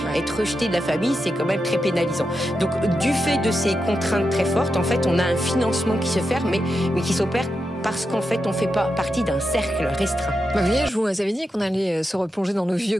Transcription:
0.00 1.27 D2 medium
0.00 10.88 C3 medium
0.00 1.32 D3 medium
0.00 1.28 G3 soft
0.00 10.88 A3 medium
0.00 0.15 C4 medium
0.00 4.02 D4 medium
0.00 2.86 F4 medium
0.00 3.61 C5 medium
0.00 8.08 D5 medium
0.21 2.58 G4 soft
1.29 8.03 F2 medium
1.29 8.07 F3 medium
1.29 2.56 C5 loud
1.59 8.07 C4 medium
2.19 8.06 G4 medium
2.55 3.02 E5 loud
2.90 8.07 A4 medium
3.00 3.45 G5 loud
3.25 5.63 A4 medium
3.44 3.88 F5 loud
3.67 6.04 G5 soft
3.87 4.31 E5 medium
4.29 4.70 D5 medium
4.69 6.38 C5 medium
5.74 6.99 A3 medium
6.47 7.27 F3 soft
7.00 9.37 A3 medium
7.11 9.48 G3 soft
8.08 10.88 C#2 medium
8.08 9.41 C#5 medium
8.33 10.88 C#5 medium
8.55 10.88 D#5 medium
8.81 10.88 F4 medium
9.39 9.80 D#5 medium
9.78 10.88 F5 loud

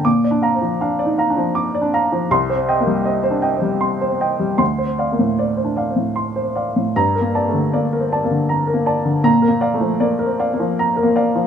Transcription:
0.05 2.26 A#2 soft
0.05 0.35 D6 medium
0.24 0.54 D5 soft
0.31 0.71 D4 soft
0.42 0.60 F5 soft
0.42 0.60 A#5 soft
0.55 0.80 C4 soft
0.62 0.92 F3 soft
0.81 1.21 D4 soft
0.81 1.11 F5 soft
0.99 1.29 D5 soft
1.05 1.30 D#4 soft
1.18 1.35 F5 soft
1.18 1.35 A#5 soft
1.30 1.70 D4 soft
1.37 1.66 F3 soft
1.55 1.85 D6 soft
1.75 2.04 D5 soft
1.82 2.21 D4 soft
1.93 2.10 F5 soft
1.93 2.10 A#5 soft
2.12 2.31 F3 soft
2.31 4.57 C2 medium
2.31 2.61 C6 medium
2.50 2.79 C5 soft
2.55 2.96 C4 soft
2.68 2.85 D#5 soft
2.68 2.85 G5 soft
2.80 3.06 A#3 soft
2.87 3.17 G3 soft
3.05 3.47 C4 soft
3.05 3.36 D#5 soft
3.23 3.55 C5 soft
3.31 3.57 D4 soft
3.42 3.61 D#5 soft
3.42 3.60 G5 soft
3.56 3.98 C4 soft
3.61 3.94 G3 soft
3.81 4.13 C6 soft
4.01 4.33 C5 soft
4.08 4.49 C4 soft
4.21 4.38 D#5 soft
4.21 4.39 G5 soft
4.39 4.60 G3 soft
4.58 6.90 D2 soft
4.58 4.90 C6 medium
4.78 5.10 C5 soft
4.86 5.27 C4 soft
4.98 5.16 D5 soft
4.98 5.17 F5 soft
5.12 5.38 A#3 soft
5.19 5.50 A2 soft
5.38 5.80 C4 soft
5.38 5.70 D5 soft
5.57 5.89 C5 soft
5.64 5.90 D4 soft
5.76 5.94 D5 soft
5.76 5.95 F5 soft
5.90 6.32 C4 soft
5.96 6.28 A2 soft
6.16 6.47 C6 soft
6.36 6.67 C5 soft
6.42 6.85 C4 soft
6.56 6.73 D5 soft
6.56 6.74 F5 soft
6.76 6.96 A2 soft
6.96 9.21 G2 soft
6.96 7.27 A#5 medium
7.15 7.46 A#4 soft
7.21 7.63 A#3 soft
7.35 7.52 D5 soft
7.35 7.52 A5 soft
7.48 7.74 A3 soft
7.54 7.85 D3 soft
7.74 8.14 A#3 soft
7.74 8.04 D5 soft
7.93 8.23 A#4 soft
8.00 8.25 C4 soft
8.12 8.29 D5 soft
8.12 8.29 A5 soft
8.24 8.65 A#3 soft
8.31 8.61 D3 soft
8.49 8.79 A#5 soft
8.67 8.98 A#4 soft
8.74 9.15 A#3 soft
8.86 9.04 D5 soft
8.86 9.04 A5 soft
9.05 9.25 D3 soft
9.24 11.47 A#2 medium
9.24 9.55 A#5 medium
9.42 9.74 A#4 soft
9.48 9.90 A#3 soft
9.61 9.79 D5 soft
9.61 9.79 F5 soft
9.74 10.01 A3 soft
9.81 10.12 F3 soft
10.00 10.42 A#3 soft
10.00 10.32 D5 soft
10.19 10.51 A#4 medium
10.26 10.52 C4 soft
10.39 10.57 D5 soft
10.39 10.57 F5 soft
10.54 10.94 A#3 soft
10.60 10.90 F3 soft
10.79 11.09 A#5 medium
10.97 11.27 A#4 soft
11.03 11.43 A#3 soft
11.16 11.33 D5 soft
11.16 11.33 F5 soft
11.35 11.47 F3 soft

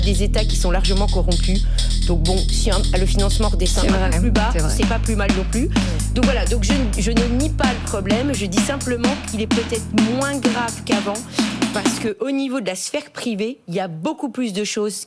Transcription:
0.00 0.11 G#1 medium
0.00 tambourine soft
0.14 3.86 E1 medium
0.14 tambourine soft
0.38 tambourine medium
0.49 tambourine soft
0.61 tambourine soft
0.85 tambourine medium
0.96 tambourine soft
1.08 tambourine soft
1.31 tambourine medium
1.43 tambourine soft
1.55 tambourine soft
1.78 tambourine medium
1.90 tambourine soft
2.02 tambourine soft
2.25 tambourine medium
2.37 tambourine soft
2.49 tambourine soft
2.72 tambourine medium
2.84 tambourine soft
2.96 tambourine soft
3.19 tambourine medium
3.31 tambourine soft
3.42 tambourine soft
3.66 tambourine medium
3.78 tambourine soft
3.89 7.61 G#1 medium
3.89 snare soft
4.12 open hi-hat medium
4.36 snare soft
4.59 open hi-hat medium
4.82 snare soft
5.06 open hi-hat loud
5.29 snare soft
5.53 open hi-hat loud
5.76 snare medium
6.00 open hi-hat loud
6.23 snare medium
6.46 open hi-hat loud
6.70 snare medium
6.93 open hi-hat loud
7.17 snare medium
7.40 open hi-hat loud
7.64 11.36 E1 medium
7.64 snare medium
7.87 open hi-hat loud
8.10 snare medium
8.34 open hi-hat loud
8.57 snare medium
8.81 open hi-hat loud
9.04 snare medium
9.28 open hi-hat loud
9.51 snare medium
9.75 open hi-hat loud
9.98 snare medium
10.21 open hi-hat loud
10.33 open hi-hat medium
10.45 snare medium
10.68 open hi-hat loud
10.92 snare medium
11.15 open hi-hat loud
11.39 12.08 B1 medium
11.39 snare medium
11.39 closed hi-hat medium
11.39 tambourine soft
11.50 closed hi-hat soft
11.62 snare medium
11.62 open hi-hat loud
11.62 tambourine medium
11.74 closed hi-hat soft
11.74 tambourine soft
11.85 snare medium
11.85 closed hi-hat medium
11.85 tambourine soft
11.97 closed hi-hat soft

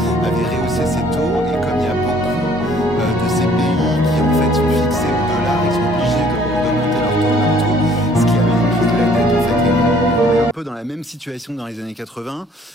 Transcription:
0.00 0.40 D#2 medium
0.00 0.41 D#2 medium
0.00 2.97 A#2 soft
0.00 3.75 A#2 soft
0.00 0.44 F3 medium
0.00 0.45 G#3 medium
0.00 2.78 A#3 soft
0.00 0.19 D#4 soft
0.00 3.75 D#4 medium
0.00 0.43 F4 medium
0.00 0.44 F5 medium
0.00 0.41 F#5 soft
0.00 3.75 F#5 soft
0.00 0.40 A#5 soft
0.08 0.37 F#4 medium
0.25 0.55 A#4 medium
0.43 1.54 F1 medium
0.43 1.54 F2 soft
0.43 0.79 F#3 medium
0.43 0.82 A#3 medium
0.43 0.81 F#4 medium
0.43 0.73 D#5 medium
0.43 1.54 F5 soft
0.43 0.80 F#5 medium
0.43 1.52 A#5 soft
0.61 0.91 F#5 soft
0.79 1.54 A#3 medium
0.79 1.57 C#4 medium
0.79 1.54 A#4 medium
0.79 1.09 D#5 soft
0.79 1.53 A#5 medium
0.97 1.27 F#5 soft
1.17 1.47 D#5 soft
1.35 1.65 F#5 medium
1.52 2.64 F#1 soft
1.52 2.64 F#2 medium
1.52 1.91 G#3 medium
1.52 1.93 B3 medium
1.52 1.91 G#4 medium
1.52 1.83 D#5 medium
1.52 2.60 D#5 medium
1.52 2.65 D#5 soft
1.52 1.90 G#5 medium
1.52 8.14 B5 medium
1.71 2.01 F#5 soft
1.88 2.62 F#3 medium
1.88 2.67 A#3 medium
1.88 2.62 F#4 medium
1.88 2.19 D#5 soft
1.88 2.63 F#5 medium
2.08 2.38 F#5 soft
2.25 2.55 D#5 soft
2.44 2.73 A#4 soft
2.60 3.77 F1 medium
2.60 3.77 F2 medium
2.60 3.00 G#3 medium
2.60 2.91 F#4 medium
2.60 3.79 C#5 medium
2.60 6.00 C#5 soft
2.60 2.99 G#5 medium
2.64 3.00 B3 medium
2.64 3.00 G#4 medium
2.78 3.09 A#3 soft
2.97 3.29 A#2 soft
2.97 3.78 F#3 medium
2.97 3.77 A#3 medium
2.97 3.79 F#4 medium
2.97 3.79 F#5 medium
3.14 3.48 A#3 soft
3.36 3.70 A#2 soft
3.57 3.78 A#3 soft
3.77 8.09 D#2 medium
3.77 4.91 D#2 medium
3.77 4.92 D#2 medium
3.77 8.09 B2 soft
3.77 4.90 D#3 medium
3.77 4.18 D#3 medium
3.77 4.19 G#3 medium
3.77 9.10 D#4 medium
3.77 4.18 D#4 medium
3.77 4.91 B4 medium
3.77 4.18 D#5 medium
3.77 7.96 G#5 soft
3.98 4.30 D#3 soft
4.17 4.94 G#3 medium
4.17 4.95 B3 medium
4.17 4.50 B3 medium
4.17 4.94 G#4 medium
4.17 4.93 G#5 medium
4.38 4.68 D#4 soft
4.58 4.87 G#4 medium
4.75 5.05 B4 medium
4.93 5.98 G#1 medium
4.93 5.98 G#2 medium
4.93 5.30 F#3 medium
4.93 5.30 A#3 medium
4.93 5.29 F#4 medium
4.93 5.23 D#5 medium
4.93 6.01 D#5 medium
4.93 5.29 F#5 medium
5.12 5.40 G#5 soft
5.28 6.01 F3 medium
5.28 5.99 G#3 medium
5.28 6.01 F4 medium
5.28 5.58 D#5 medium
5.28 6.00 F5 medium
5.47 5.75 G#5 medium
5.66 5.94 D#5 soft
5.82 6.11 G#5 medium
5.99 7.05 B1 medium
5.99 7.05 B2 medium
5.99 7.96 D#3 medium
5.99 7.82 G#3 medium
5.99 8.13 D#4 medium
5.99 7.06 B4 medium
5.99 7.85 D#5 medium
5.99 6.29 D#5 medium
5.99 6.36 F#5 medium
6.21 6.48 G#5 medium
6.36 6.65 D#5 medium
6.36 6.72 G#5 medium
6.55 6.83 G#5 medium
6.71 7.01 D#5 medium
6.71 8.13 F#5 medium
6.90 7.18 B4 medium
7.07 8.11 G#1 medium
7.07 8.11 G#2 medium
7.07 7.36 G#4 medium
7.07 7.43 B4 medium
7.26 7.54 B3 medium
7.43 7.72 D#3 medium
7.43 7.79 C#5 medium
7.62 7.90 B3 soft
7.78 8.07 D#3 soft
7.78 8.13 D#5 medium
7.97 8.14 B3 soft
8.12 9.13 A#1 medium
8.12 9.13 A#2 medium
8.12 10.51 A#2 medium
8.12 8.46 F3 medium
8.12 8.44 A#3 medium
8.12 8.48 F4 medium
8.12 9.13 D5 medium
8.12 8.46 F5 medium
8.12 10.51 F5 medium
8.12 10.14 F5 medium
8.12 10.13 A#5 medium
8.31 8.58 F3 medium
8.47 9.15 F#3 medium
8.47 8.74 A#3 medium
8.47 9.16 A#3 medium
8.47 9.14 F#4 medium
8.47 9.16 F#5 medium
8.64 8.91 D4 medium
8.81 9.08 F4 medium
8.98 9.25 A#4 medium
9.14 10.16 F1 medium
9.14 10.15 F2 medium
9.14 9.49 G#3 medium
9.14 9.48 B3 medium
9.14 10.51 D4 medium
9.14 9.49 G#4 medium
9.14 9.42 D5 medium
9.14 10.16 F5 medium
9.14 9.49 G#5 medium
9.33 9.60 F5 medium
9.48 10.18 B3 medium
9.48 10.18 D#4 medium
9.48 10.17 B4 medium
9.48 9.77 D5 medium
9.48 10.17 B5 medium
9.67 9.94 F5 medium
9.85 10.11 D5 medium
10.01 10.28 F5 medium
10.16 10.51 D2 medium
10.16 10.51 A#3 medium
10.16 10.51 D4 medium
10.16 10.51 A#4 medium
10.16 10.45 D5 medium
10.16 10.51 D5 medium
10.16 10.51 F5 medium
10.16 10.51 A#5 medium
10.36 10.51 F5 medium

